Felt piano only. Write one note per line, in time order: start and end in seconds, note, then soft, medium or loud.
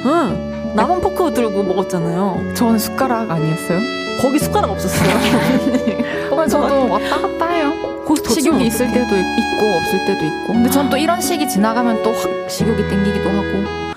0.00 0.25 F#2 soft
0.00 0.31 C#3 soft
0.00 0.32 A3 soft
0.00 0.32 E4 soft
0.29 2.31 D2 medium
0.64 1.19 A3 soft
0.98 1.53 F#4 soft
1.33 1.87 A4 soft
1.66 2.21 F#4 soft
2.01 2.35 A4 soft
2.35 4.37 F#2 medium
2.69 3.24 A3 soft
3.04 3.59 F#4 soft
3.37 3.93 A4 soft
3.72 4.27 F#4 soft
4.07 4.41 A4 soft
4.41 6.43 E2 medium
4.76 5.31 B3 soft
5.10 5.66 G#4 soft
5.44 5.99 B3 medium
5.80 6.34 B4 medium
6.14 6.48 G#4 medium
6.47 8.47 C#2 medium
6.81 7.36 C#4 medium
7.16 7.71 F#4 medium
7.50 8.05 G#4 medium
7.84 8.38 C#5 medium
8.17 8.51 G#4 medium
8.51 10.51 D2 medium
8.85 9.40 A3 medium
9.19 9.74 D4 medium
9.52 10.07 F#4 medium
9.86 10.41 A4 medium
10.20 10.55 F#4 medium
10.55 12.56 F#2 medium
10.89 11.43 A3 medium
11.23 11.78 C#4 medium
11.58 12.12 F#4 medium
11.92 12.47 A4 medium
12.25 12.60 F#4 medium
12.60 13.93 E2 medium
12.94 13.51 G#3 medium
13.30 13.87 E4 medium
13.65 13.93 G#4 medium